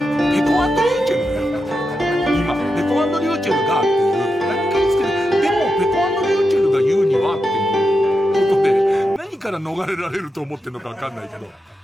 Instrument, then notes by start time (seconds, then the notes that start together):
steel-string acoustic guitar
Already playing: D2 D4 C5
0.19 F4
0.46 A4
0.77 D2 C5
1.08 D4
1.39 D4
1.69 D2 A4
1.86 A4
2.00 F4
2.26 D4
2.59 G2 B3
2.90 B4
3.19 B3
3.49 G2 A4
3.83 G4
4.13 F4
4.40 G2 A4
4.74 G4
5.03 F4
5.32 G2 G#4
5.61 G4 A4
5.93 F4
6.23 G2 G4
7.13 G2 B4
7.43 A4
7.74 G4
8.03 G2 G3
8.34 G4
8.65 G3
8.93 G2